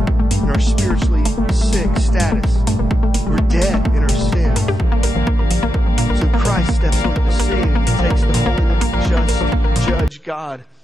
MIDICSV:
0, 0, Header, 1, 7, 480
1, 0, Start_track
1, 0, Key_signature, -2, "minor"
1, 0, Tempo, 472441
1, 1034, Time_signature, 4, 2, 24, 8
1, 10239, End_track
2, 0, Start_track
2, 0, Title_t, "String section"
2, 0, Program_c, 0, 48
2, 4874, Note_on_c, 0, 58, 71
2, 4874, Note_on_c, 0, 70, 67
2, 4874, Note_on_c, 0, 74, 68
2, 4874, Note_on_c, 0, 77, 82
2, 10239, Note_off_c, 0, 58, 0
2, 10239, Note_off_c, 0, 70, 0
2, 10239, Note_off_c, 0, 74, 0
2, 10239, Note_off_c, 0, 77, 0
2, 10239, End_track
3, 0, Start_track
3, 0, Title_t, "Synth arpeggio sound"
3, 0, Program_c, 1, 84
3, 75, Note_on_c, 1, 55, 77
3, 191, Note_off_c, 1, 55, 0
3, 197, Note_on_c, 1, 57, 99
3, 309, Note_off_c, 1, 57, 0
3, 315, Note_on_c, 1, 58, 74
3, 431, Note_off_c, 1, 58, 0
3, 437, Note_on_c, 1, 55, 77
3, 549, Note_off_c, 1, 55, 0
3, 555, Note_on_c, 1, 57, 96
3, 671, Note_off_c, 1, 57, 0
3, 677, Note_on_c, 1, 58, 78
3, 789, Note_off_c, 1, 58, 0
3, 794, Note_on_c, 1, 55, 76
3, 911, Note_off_c, 1, 55, 0
3, 917, Note_on_c, 1, 57, 97
3, 1029, Note_off_c, 1, 57, 0
3, 1035, Note_on_c, 1, 58, 81
3, 1151, Note_off_c, 1, 58, 0
3, 1157, Note_on_c, 1, 55, 75
3, 1269, Note_off_c, 1, 55, 0
3, 1274, Note_on_c, 1, 57, 99
3, 1391, Note_off_c, 1, 57, 0
3, 1397, Note_on_c, 1, 58, 75
3, 1508, Note_off_c, 1, 58, 0
3, 1514, Note_on_c, 1, 55, 82
3, 1631, Note_off_c, 1, 55, 0
3, 1637, Note_on_c, 1, 57, 99
3, 1748, Note_off_c, 1, 57, 0
3, 1754, Note_on_c, 1, 58, 74
3, 1871, Note_off_c, 1, 58, 0
3, 1876, Note_on_c, 1, 55, 75
3, 1988, Note_off_c, 1, 55, 0
3, 1994, Note_on_c, 1, 57, 94
3, 2111, Note_off_c, 1, 57, 0
3, 2117, Note_on_c, 1, 58, 76
3, 2228, Note_off_c, 1, 58, 0
3, 2234, Note_on_c, 1, 55, 78
3, 2350, Note_off_c, 1, 55, 0
3, 2356, Note_on_c, 1, 57, 97
3, 2468, Note_off_c, 1, 57, 0
3, 2474, Note_on_c, 1, 58, 82
3, 2591, Note_off_c, 1, 58, 0
3, 2597, Note_on_c, 1, 55, 75
3, 2708, Note_off_c, 1, 55, 0
3, 2714, Note_on_c, 1, 57, 101
3, 2831, Note_off_c, 1, 57, 0
3, 2837, Note_on_c, 1, 58, 77
3, 2949, Note_off_c, 1, 58, 0
3, 2954, Note_on_c, 1, 55, 80
3, 3071, Note_off_c, 1, 55, 0
3, 3077, Note_on_c, 1, 57, 98
3, 3189, Note_off_c, 1, 57, 0
3, 3195, Note_on_c, 1, 58, 75
3, 3311, Note_off_c, 1, 58, 0
3, 3317, Note_on_c, 1, 55, 76
3, 3429, Note_off_c, 1, 55, 0
3, 3435, Note_on_c, 1, 57, 101
3, 3551, Note_off_c, 1, 57, 0
3, 3557, Note_on_c, 1, 58, 77
3, 3669, Note_off_c, 1, 58, 0
3, 3675, Note_on_c, 1, 55, 75
3, 3791, Note_off_c, 1, 55, 0
3, 3797, Note_on_c, 1, 57, 97
3, 3909, Note_off_c, 1, 57, 0
3, 3915, Note_on_c, 1, 58, 77
3, 4031, Note_off_c, 1, 58, 0
3, 4037, Note_on_c, 1, 55, 73
3, 4143, Note_off_c, 1, 55, 0
3, 4155, Note_on_c, 1, 55, 75
3, 4234, Note_off_c, 1, 55, 0
3, 4277, Note_on_c, 1, 55, 73
3, 4322, Note_off_c, 1, 55, 0
3, 4395, Note_on_c, 1, 62, 80
3, 4511, Note_off_c, 1, 62, 0
3, 4517, Note_on_c, 1, 58, 74
3, 4562, Note_off_c, 1, 58, 0
3, 4634, Note_on_c, 1, 70, 77
3, 4714, Note_off_c, 1, 70, 0
3, 4758, Note_on_c, 1, 67, 102
3, 4833, Note_off_c, 1, 67, 0
3, 4874, Note_on_c, 1, 53, 82
3, 4991, Note_off_c, 1, 53, 0
3, 4996, Note_on_c, 1, 58, 103
3, 5108, Note_off_c, 1, 58, 0
3, 5114, Note_on_c, 1, 70, 75
3, 5193, Note_off_c, 1, 70, 0
3, 5237, Note_on_c, 1, 53, 73
3, 5348, Note_off_c, 1, 53, 0
3, 5355, Note_on_c, 1, 58, 106
3, 5471, Note_off_c, 1, 58, 0
3, 5477, Note_on_c, 1, 70, 75
3, 5553, Note_off_c, 1, 70, 0
3, 5594, Note_on_c, 1, 53, 76
3, 5711, Note_off_c, 1, 53, 0
3, 5717, Note_on_c, 1, 58, 104
3, 5829, Note_off_c, 1, 58, 0
3, 5834, Note_on_c, 1, 70, 77
3, 5913, Note_off_c, 1, 70, 0
3, 5957, Note_on_c, 1, 53, 77
3, 6068, Note_off_c, 1, 53, 0
3, 6074, Note_on_c, 1, 58, 100
3, 6190, Note_off_c, 1, 58, 0
3, 6196, Note_on_c, 1, 70, 74
3, 6273, Note_off_c, 1, 70, 0
3, 6314, Note_on_c, 1, 53, 79
3, 6431, Note_off_c, 1, 53, 0
3, 6437, Note_on_c, 1, 58, 98
3, 6548, Note_off_c, 1, 58, 0
3, 6554, Note_on_c, 1, 70, 76
3, 6633, Note_off_c, 1, 70, 0
3, 6676, Note_on_c, 1, 53, 75
3, 6788, Note_off_c, 1, 53, 0
3, 6793, Note_on_c, 1, 58, 96
3, 6910, Note_off_c, 1, 58, 0
3, 6916, Note_on_c, 1, 70, 75
3, 6992, Note_off_c, 1, 70, 0
3, 7034, Note_on_c, 1, 53, 75
3, 7151, Note_off_c, 1, 53, 0
3, 7156, Note_on_c, 1, 58, 99
3, 7268, Note_off_c, 1, 58, 0
3, 7274, Note_on_c, 1, 70, 83
3, 7353, Note_off_c, 1, 70, 0
3, 7397, Note_on_c, 1, 53, 73
3, 7509, Note_off_c, 1, 53, 0
3, 7514, Note_on_c, 1, 58, 103
3, 7631, Note_off_c, 1, 58, 0
3, 7637, Note_on_c, 1, 70, 80
3, 7713, Note_off_c, 1, 70, 0
3, 7754, Note_on_c, 1, 53, 79
3, 7871, Note_off_c, 1, 53, 0
3, 7877, Note_on_c, 1, 58, 98
3, 7988, Note_off_c, 1, 58, 0
3, 7994, Note_on_c, 1, 70, 73
3, 8074, Note_off_c, 1, 70, 0
3, 8117, Note_on_c, 1, 53, 77
3, 8229, Note_off_c, 1, 53, 0
3, 8234, Note_on_c, 1, 58, 97
3, 8350, Note_off_c, 1, 58, 0
3, 8356, Note_on_c, 1, 70, 75
3, 8432, Note_off_c, 1, 70, 0
3, 8474, Note_on_c, 1, 53, 77
3, 8591, Note_off_c, 1, 53, 0
3, 8596, Note_on_c, 1, 58, 96
3, 8708, Note_off_c, 1, 58, 0
3, 8714, Note_on_c, 1, 70, 82
3, 8793, Note_off_c, 1, 70, 0
3, 8836, Note_on_c, 1, 53, 77
3, 8948, Note_off_c, 1, 53, 0
3, 8953, Note_on_c, 1, 58, 106
3, 9070, Note_off_c, 1, 58, 0
3, 9077, Note_on_c, 1, 70, 75
3, 9153, Note_off_c, 1, 70, 0
3, 9194, Note_on_c, 1, 53, 85
3, 9311, Note_off_c, 1, 53, 0
3, 9316, Note_on_c, 1, 58, 102
3, 9428, Note_off_c, 1, 58, 0
3, 9434, Note_on_c, 1, 70, 75
3, 9513, Note_off_c, 1, 70, 0
3, 9556, Note_on_c, 1, 53, 76
3, 9668, Note_off_c, 1, 53, 0
3, 9674, Note_on_c, 1, 58, 97
3, 9791, Note_off_c, 1, 58, 0
3, 9796, Note_on_c, 1, 70, 75
3, 9872, Note_off_c, 1, 70, 0
3, 9914, Note_on_c, 1, 53, 75
3, 10030, Note_off_c, 1, 53, 0
3, 10036, Note_on_c, 1, 58, 102
3, 10148, Note_off_c, 1, 58, 0
3, 10153, Note_on_c, 1, 70, 83
3, 10233, Note_off_c, 1, 70, 0
3, 10239, End_track
4, 0, Start_track
4, 0, Title_t, "Analog polysynth"
4, 0, Program_c, 2, 90
4, 0, Note_on_c, 2, 46, 88
4, 0, Note_on_c, 2, 55, 81
4, 0, Note_on_c, 2, 57, 100
4, 1006, Note_off_c, 2, 46, 0
4, 1006, Note_off_c, 2, 55, 0
4, 1006, Note_off_c, 2, 57, 0
4, 1035, Note_on_c, 2, 46, 70
4, 1035, Note_on_c, 2, 55, 66
4, 1035, Note_on_c, 2, 57, 81
4, 1368, Note_off_c, 2, 46, 0
4, 1368, Note_off_c, 2, 55, 0
4, 1368, Note_off_c, 2, 57, 0
4, 1397, Note_on_c, 2, 46, 91
4, 1397, Note_on_c, 2, 55, 81
4, 1397, Note_on_c, 2, 57, 97
4, 1847, Note_off_c, 2, 46, 0
4, 1847, Note_off_c, 2, 55, 0
4, 1847, Note_off_c, 2, 57, 0
4, 1877, Note_on_c, 2, 46, 89
4, 1877, Note_on_c, 2, 55, 79
4, 1877, Note_on_c, 2, 57, 98
4, 2926, Note_off_c, 2, 46, 0
4, 2926, Note_off_c, 2, 55, 0
4, 2926, Note_off_c, 2, 57, 0
4, 2955, Note_on_c, 2, 46, 74
4, 2955, Note_on_c, 2, 55, 66
4, 2955, Note_on_c, 2, 57, 79
4, 3288, Note_off_c, 2, 46, 0
4, 3288, Note_off_c, 2, 55, 0
4, 3288, Note_off_c, 2, 57, 0
4, 3317, Note_on_c, 2, 46, 89
4, 3317, Note_on_c, 2, 55, 83
4, 3317, Note_on_c, 2, 57, 102
4, 3767, Note_off_c, 2, 46, 0
4, 3767, Note_off_c, 2, 57, 0
4, 3768, Note_off_c, 2, 55, 0
4, 3797, Note_on_c, 2, 46, 89
4, 3797, Note_on_c, 2, 55, 83
4, 3797, Note_on_c, 2, 57, 101
4, 4492, Note_off_c, 2, 46, 0
4, 4492, Note_off_c, 2, 55, 0
4, 4492, Note_off_c, 2, 57, 0
4, 4517, Note_on_c, 2, 46, 95
4, 4517, Note_on_c, 2, 55, 92
4, 4517, Note_on_c, 2, 57, 107
4, 4846, Note_off_c, 2, 46, 0
4, 4846, Note_off_c, 2, 55, 0
4, 4846, Note_off_c, 2, 57, 0
4, 4875, Note_on_c, 2, 50, 73
4, 4875, Note_on_c, 2, 53, 65
4, 4875, Note_on_c, 2, 58, 79
4, 5208, Note_off_c, 2, 50, 0
4, 5208, Note_off_c, 2, 53, 0
4, 5208, Note_off_c, 2, 58, 0
4, 5237, Note_on_c, 2, 50, 91
4, 5237, Note_on_c, 2, 53, 82
4, 5237, Note_on_c, 2, 58, 100
4, 5687, Note_off_c, 2, 50, 0
4, 5687, Note_off_c, 2, 53, 0
4, 5687, Note_off_c, 2, 58, 0
4, 5717, Note_on_c, 2, 50, 89
4, 5717, Note_on_c, 2, 53, 80
4, 5717, Note_on_c, 2, 58, 101
4, 6766, Note_off_c, 2, 50, 0
4, 6766, Note_off_c, 2, 53, 0
4, 6766, Note_off_c, 2, 58, 0
4, 6794, Note_on_c, 2, 50, 73
4, 6794, Note_on_c, 2, 53, 65
4, 6794, Note_on_c, 2, 58, 82
4, 7127, Note_off_c, 2, 50, 0
4, 7127, Note_off_c, 2, 53, 0
4, 7127, Note_off_c, 2, 58, 0
4, 7157, Note_on_c, 2, 50, 90
4, 7157, Note_on_c, 2, 53, 81
4, 7157, Note_on_c, 2, 58, 99
4, 7607, Note_off_c, 2, 50, 0
4, 7607, Note_off_c, 2, 53, 0
4, 7607, Note_off_c, 2, 58, 0
4, 7637, Note_on_c, 2, 50, 87
4, 7637, Note_on_c, 2, 53, 80
4, 7637, Note_on_c, 2, 58, 98
4, 8686, Note_off_c, 2, 50, 0
4, 8686, Note_off_c, 2, 53, 0
4, 8686, Note_off_c, 2, 58, 0
4, 8714, Note_on_c, 2, 50, 74
4, 8714, Note_on_c, 2, 53, 67
4, 8714, Note_on_c, 2, 58, 80
4, 9047, Note_off_c, 2, 50, 0
4, 9047, Note_off_c, 2, 53, 0
4, 9047, Note_off_c, 2, 58, 0
4, 9077, Note_on_c, 2, 50, 87
4, 9077, Note_on_c, 2, 53, 82
4, 9077, Note_on_c, 2, 58, 99
4, 9527, Note_off_c, 2, 50, 0
4, 9527, Note_off_c, 2, 53, 0
4, 9527, Note_off_c, 2, 58, 0
4, 9557, Note_on_c, 2, 50, 90
4, 9557, Note_on_c, 2, 53, 80
4, 9557, Note_on_c, 2, 58, 102
4, 10239, Note_off_c, 2, 50, 0
4, 10239, Note_off_c, 2, 53, 0
4, 10239, Note_off_c, 2, 58, 0
4, 10239, End_track
5, 0, Start_track
5, 0, Title_t, "Synth drone"
5, 0, Program_c, 3, 95
5, 0, Note_on_c, 3, 43, 73
5, 0, Note_on_c, 3, 55, 77
5, 10239, Note_off_c, 3, 43, 0
5, 10239, Note_off_c, 3, 55, 0
5, 10239, End_track
6, 0, Start_track
6, 0, Title_t, "Analog synth bass"
6, 0, Program_c, 4, 38
6, 314, Note_on_c, 4, 43, 91
6, 401, Note_off_c, 4, 43, 0
6, 437, Note_on_c, 4, 31, 81
6, 520, Note_off_c, 4, 31, 0
6, 795, Note_on_c, 4, 43, 94
6, 881, Note_off_c, 4, 43, 0
6, 917, Note_on_c, 4, 31, 83
6, 1000, Note_off_c, 4, 31, 0
6, 1274, Note_on_c, 4, 31, 90
6, 1361, Note_off_c, 4, 31, 0
6, 1397, Note_on_c, 4, 31, 83
6, 1479, Note_off_c, 4, 31, 0
6, 1754, Note_on_c, 4, 31, 92
6, 1840, Note_off_c, 4, 31, 0
6, 1877, Note_on_c, 4, 31, 81
6, 1959, Note_off_c, 4, 31, 0
6, 2234, Note_on_c, 4, 43, 91
6, 2321, Note_off_c, 4, 43, 0
6, 2357, Note_on_c, 4, 31, 78
6, 2440, Note_off_c, 4, 31, 0
6, 2714, Note_on_c, 4, 43, 95
6, 2800, Note_off_c, 4, 43, 0
6, 2837, Note_on_c, 4, 31, 84
6, 2919, Note_off_c, 4, 31, 0
6, 3194, Note_on_c, 4, 31, 90
6, 3280, Note_off_c, 4, 31, 0
6, 3316, Note_on_c, 4, 31, 79
6, 3399, Note_off_c, 4, 31, 0
6, 3674, Note_on_c, 4, 31, 91
6, 3760, Note_off_c, 4, 31, 0
6, 3796, Note_on_c, 4, 31, 80
6, 3879, Note_off_c, 4, 31, 0
6, 4154, Note_on_c, 4, 31, 92
6, 4241, Note_off_c, 4, 31, 0
6, 4276, Note_on_c, 4, 31, 77
6, 4359, Note_off_c, 4, 31, 0
6, 4634, Note_on_c, 4, 43, 92
6, 4721, Note_off_c, 4, 43, 0
6, 4757, Note_on_c, 4, 43, 81
6, 4840, Note_off_c, 4, 43, 0
6, 5114, Note_on_c, 4, 34, 91
6, 5200, Note_off_c, 4, 34, 0
6, 5237, Note_on_c, 4, 34, 82
6, 5320, Note_off_c, 4, 34, 0
6, 5594, Note_on_c, 4, 34, 92
6, 5680, Note_off_c, 4, 34, 0
6, 5717, Note_on_c, 4, 34, 78
6, 5800, Note_off_c, 4, 34, 0
6, 6074, Note_on_c, 4, 46, 92
6, 6161, Note_off_c, 4, 46, 0
6, 6196, Note_on_c, 4, 34, 78
6, 6279, Note_off_c, 4, 34, 0
6, 6554, Note_on_c, 4, 46, 92
6, 6641, Note_off_c, 4, 46, 0
6, 6677, Note_on_c, 4, 34, 82
6, 6760, Note_off_c, 4, 34, 0
6, 7035, Note_on_c, 4, 34, 93
6, 7121, Note_off_c, 4, 34, 0
6, 7157, Note_on_c, 4, 34, 79
6, 7240, Note_off_c, 4, 34, 0
6, 7515, Note_on_c, 4, 34, 94
6, 7601, Note_off_c, 4, 34, 0
6, 7637, Note_on_c, 4, 34, 77
6, 7720, Note_off_c, 4, 34, 0
6, 7995, Note_on_c, 4, 46, 95
6, 8081, Note_off_c, 4, 46, 0
6, 8118, Note_on_c, 4, 34, 77
6, 8200, Note_off_c, 4, 34, 0
6, 8474, Note_on_c, 4, 46, 97
6, 8561, Note_off_c, 4, 46, 0
6, 8598, Note_on_c, 4, 34, 84
6, 8680, Note_off_c, 4, 34, 0
6, 8955, Note_on_c, 4, 34, 94
6, 9041, Note_off_c, 4, 34, 0
6, 9078, Note_on_c, 4, 34, 81
6, 9160, Note_off_c, 4, 34, 0
6, 9435, Note_on_c, 4, 34, 98
6, 9521, Note_off_c, 4, 34, 0
6, 9558, Note_on_c, 4, 34, 82
6, 9640, Note_off_c, 4, 34, 0
6, 9914, Note_on_c, 4, 46, 91
6, 10001, Note_off_c, 4, 46, 0
6, 10037, Note_on_c, 4, 34, 81
6, 10120, Note_off_c, 4, 34, 0
6, 10239, End_track
7, 0, Start_track
7, 0, Title_t, "Drums"
7, 74, Note_on_c, 9, 36, 121
7, 176, Note_off_c, 9, 36, 0
7, 314, Note_on_c, 9, 46, 104
7, 415, Note_off_c, 9, 46, 0
7, 554, Note_on_c, 9, 36, 116
7, 656, Note_off_c, 9, 36, 0
7, 794, Note_on_c, 9, 46, 105
7, 896, Note_off_c, 9, 46, 0
7, 1034, Note_on_c, 9, 36, 122
7, 1136, Note_off_c, 9, 36, 0
7, 1274, Note_on_c, 9, 46, 108
7, 1376, Note_off_c, 9, 46, 0
7, 1514, Note_on_c, 9, 36, 121
7, 1616, Note_off_c, 9, 36, 0
7, 1754, Note_on_c, 9, 46, 109
7, 1855, Note_off_c, 9, 46, 0
7, 1994, Note_on_c, 9, 36, 121
7, 2096, Note_off_c, 9, 36, 0
7, 2234, Note_on_c, 9, 46, 107
7, 2336, Note_off_c, 9, 46, 0
7, 2474, Note_on_c, 9, 36, 118
7, 2576, Note_off_c, 9, 36, 0
7, 2714, Note_on_c, 9, 46, 105
7, 2816, Note_off_c, 9, 46, 0
7, 2954, Note_on_c, 9, 36, 123
7, 3055, Note_off_c, 9, 36, 0
7, 3194, Note_on_c, 9, 46, 106
7, 3295, Note_off_c, 9, 46, 0
7, 3434, Note_on_c, 9, 36, 121
7, 3535, Note_off_c, 9, 36, 0
7, 3674, Note_on_c, 9, 46, 109
7, 3775, Note_off_c, 9, 46, 0
7, 3914, Note_on_c, 9, 36, 120
7, 4015, Note_off_c, 9, 36, 0
7, 4154, Note_on_c, 9, 46, 105
7, 4255, Note_off_c, 9, 46, 0
7, 4394, Note_on_c, 9, 36, 116
7, 4495, Note_off_c, 9, 36, 0
7, 4634, Note_on_c, 9, 46, 104
7, 4735, Note_off_c, 9, 46, 0
7, 4874, Note_on_c, 9, 36, 117
7, 4975, Note_off_c, 9, 36, 0
7, 5114, Note_on_c, 9, 46, 104
7, 5215, Note_off_c, 9, 46, 0
7, 5354, Note_on_c, 9, 36, 114
7, 5455, Note_off_c, 9, 36, 0
7, 5594, Note_on_c, 9, 46, 105
7, 5695, Note_off_c, 9, 46, 0
7, 5834, Note_on_c, 9, 36, 122
7, 5935, Note_off_c, 9, 36, 0
7, 6074, Note_on_c, 9, 46, 106
7, 6176, Note_off_c, 9, 46, 0
7, 6314, Note_on_c, 9, 36, 109
7, 6416, Note_off_c, 9, 36, 0
7, 6554, Note_on_c, 9, 46, 99
7, 6656, Note_off_c, 9, 46, 0
7, 6794, Note_on_c, 9, 36, 113
7, 6896, Note_off_c, 9, 36, 0
7, 7034, Note_on_c, 9, 46, 97
7, 7136, Note_off_c, 9, 46, 0
7, 7274, Note_on_c, 9, 36, 108
7, 7376, Note_off_c, 9, 36, 0
7, 7514, Note_on_c, 9, 46, 99
7, 7616, Note_off_c, 9, 46, 0
7, 7754, Note_on_c, 9, 36, 113
7, 7856, Note_off_c, 9, 36, 0
7, 7994, Note_on_c, 9, 46, 101
7, 8095, Note_off_c, 9, 46, 0
7, 8234, Note_on_c, 9, 36, 106
7, 8336, Note_off_c, 9, 36, 0
7, 8474, Note_on_c, 9, 46, 100
7, 8576, Note_off_c, 9, 46, 0
7, 8714, Note_on_c, 9, 36, 111
7, 8816, Note_off_c, 9, 36, 0
7, 8954, Note_on_c, 9, 46, 99
7, 9056, Note_off_c, 9, 46, 0
7, 9194, Note_on_c, 9, 36, 110
7, 9296, Note_off_c, 9, 36, 0
7, 9434, Note_on_c, 9, 46, 102
7, 9536, Note_off_c, 9, 46, 0
7, 9674, Note_on_c, 9, 36, 116
7, 9776, Note_off_c, 9, 36, 0
7, 9914, Note_on_c, 9, 46, 98
7, 10016, Note_off_c, 9, 46, 0
7, 10154, Note_on_c, 9, 36, 107
7, 10239, Note_off_c, 9, 36, 0
7, 10239, End_track
0, 0, End_of_file